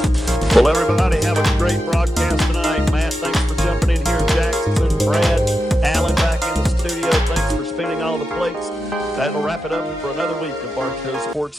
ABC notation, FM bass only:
X:1
M:4/4
L:1/16
Q:"Swing 16ths" 1/4=127
K:Dblyd
V:1 name="FM bass" clef=bass
B,,, z B,,, A,,, z3 A,,2 A,,, A,,4- A,, z | z2 E,, D,, z3 D,,2 z4 z A,,,2 | B,,, z B,,, A,,, z3 A,,2 A,,, A,,4- A,, z | z2 E,, D,, z3 D,,2 z4 z A,,,2 |
z16 | z16 |]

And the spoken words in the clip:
Well, everybody, have a great broadcast tonight. Matt, thanks for jumping in here. Jackson, Brad, Allen back in the studio. Thanks for spinning all the plates. That'll wrap it up for another week of Bartow Sports